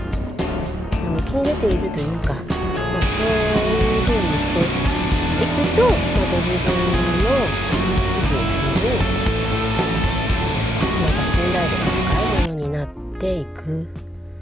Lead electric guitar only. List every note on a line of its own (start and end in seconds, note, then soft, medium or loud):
2.52 2.76 F#4 medium
2.52 2.78 F#5 medium
2.77 3.26 G#4 medium
2.77 3.25 G#5 medium
3.27 3.52 G#4 medium
3.27 3.52 G#5 loud
3.54 4.03 F#4 medium
3.54 4.08 F#5 loud
4.08 4.56 D4 medium
4.08 4.57 D5 medium
4.85 6.37 D4 medium
4.85 5.83 D5 loud
5.83 6.37 C#5 loud
6.67 6.91 F#4 medium
6.67 6.91 F#5 loud
6.94 7.42 G#4 medium
6.94 7.45 G#5 loud
7.46 7.70 G#4 medium
7.46 7.72 G#5 loud
7.70 8.19 F#4 medium
7.70 8.24 F#5 medium
8.24 8.72 E4 medium
8.24 8.72 E5 loud
9.00 10.52 A4 medium
9.00 10.52 A5 loud
10.81 11.06 F#4 medium
10.81 11.08 F#5 loud
11.06 11.56 G#4 medium
11.06 11.54 G#5 loud
11.55 11.83 G#4 medium
11.55 11.81 G#5 loud
11.82 12.37 F#5 medium
11.86 12.34 F#4 medium
12.33 12.46 D4 medium
12.33 12.46 D5 medium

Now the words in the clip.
あの気に出ているというか、まあ、そういうふうにしていくと、まあ、ご自分のビジネスに、えー、また信頼度が高いものになっていく